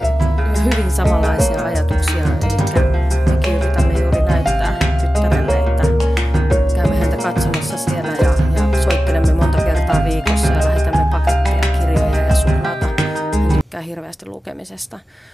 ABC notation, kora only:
X:1
M:4/4
L:1/16
Q:1/4=88
K:Dblyd
V:1 name="Kora" clef=bass
z =E ^C, ^G, C,2 =A, C, B, B,, z _E, E, B,, B, =G, | C, F, C,2 A, C, C C,2 D C, F, C,2 A, C, | B, B,,2 D B,, E, B,,2 A, B,, B, B,,2 D B,, E, | C,2 A, C, C C,2 E C, F, C,2 A, C, C C, |
z E C, G, C,2 A, C, C C, G E, E, E A, G, |]